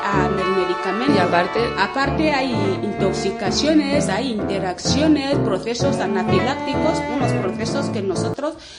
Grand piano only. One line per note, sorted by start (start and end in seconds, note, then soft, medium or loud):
0.13 0.33 D2 medium
0.13 0.33 D3 medium
0.13 0.33 F#3 medium
0.13 0.33 A3 medium
0.13 0.33 F#4 medium
1.08 1.28 A1 medium
1.08 1.28 A2 medium
1.08 1.28 D3 medium
1.08 1.28 F#3 medium
1.08 1.28 A3 medium
1.08 1.29 F#4 medium
1.57 1.77 D2 medium
1.57 1.77 D3 medium
2.05 2.25 D2 medium
2.05 2.25 D3 medium
2.05 2.24 A3 medium
2.05 2.25 C4 medium
2.05 2.25 F4 medium
2.52 2.72 A1 medium
2.52 2.72 A2 medium
2.52 2.72 D3 medium
2.52 2.72 A3 medium
2.52 2.72 C4 medium
2.52 2.72 F4 medium
2.99 3.19 D2 medium
2.99 3.19 D3 medium
2.99 3.19 G3 medium
2.99 3.19 A#3 medium
2.99 3.19 F4 medium
3.46 3.66 D2 medium
3.46 3.65 D3 medium
3.46 3.65 G3 medium
3.46 3.66 A#3 medium
3.46 3.66 F4 medium
3.92 4.12 E2 medium
3.92 4.12 D3 medium
3.92 4.12 E3 medium
3.92 4.12 G3 medium
3.92 4.12 C4 medium
3.92 4.12 E4 medium
4.38 4.59 E2 medium
4.38 4.59 D3 medium
4.38 4.59 E3 medium
4.38 4.59 G3 medium
4.38 4.59 C4 medium
4.38 4.59 E4 medium
4.85 5.06 F2 medium
4.85 5.05 D#3 medium
4.85 5.05 F3 medium
4.85 5.05 A3 medium
4.85 5.05 C4 medium
4.85 5.05 F4 medium
5.32 5.52 C2 medium
5.32 5.52 C3 medium
5.32 5.52 D#3 medium
5.32 5.53 A3 medium
5.32 5.53 C4 medium
5.32 5.53 F4 medium
5.79 6.00 F#2 medium
5.79 6.00 D3 medium
5.79 6.00 F#3 medium
5.79 6.00 A3 medium
5.79 6.00 C4 medium
5.79 6.00 F#4 medium
6.27 6.47 F#2 medium
6.27 6.47 D3 medium
6.27 6.47 F#3 medium
6.27 6.47 A3 medium
6.27 6.47 C4 medium
6.27 6.47 F#4 medium
6.74 6.94 E2 medium
6.74 6.94 D3 medium
6.74 6.94 E3 medium
6.74 6.94 G#3 medium
6.74 6.94 B3 medium
6.74 6.94 E4 medium
7.20 7.40 B1 medium
7.20 7.40 B2 medium
7.20 7.40 D3 medium
7.20 7.40 G#3 medium
7.20 7.40 B3 medium
7.20 7.40 E4 medium
7.50 7.56 F#1 medium
7.56 7.62 G1 medium
7.62 7.68 G#1 medium
7.67 7.87 A1 medium
7.67 7.87 A2 medium
7.67 7.87 D3 medium
7.67 7.87 F3 medium
7.67 7.87 A3 medium
7.67 7.87 F4 medium
8.15 8.34 A1 medium
8.15 8.34 A2 medium
8.15 8.34 D3 medium
8.15 8.34 F3 medium
8.15 8.34 A3 medium
8.15 8.34 F4 medium